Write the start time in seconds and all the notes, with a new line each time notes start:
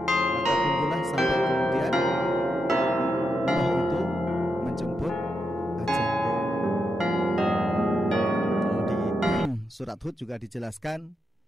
Already playing: C#4 F4
0.08 C6
0.46 F4 A#4 A#5
1.18 C4 E4 G4 G5
1.93 C#4 F4 A#4 F5
2.70 C4 G4 A#4 E5
3.48 F3 F5
4.27 F4
5.09 F4 G#4
5.88 C#4 G#4 G#5
6.25 A#3
6.63 G3
7.00 F3 F5
7.38 G3 D#5
7.76 G#3
8.11 A#3 G4 C#5
8.51 G3
8.86 G#3
9.23 G3 F5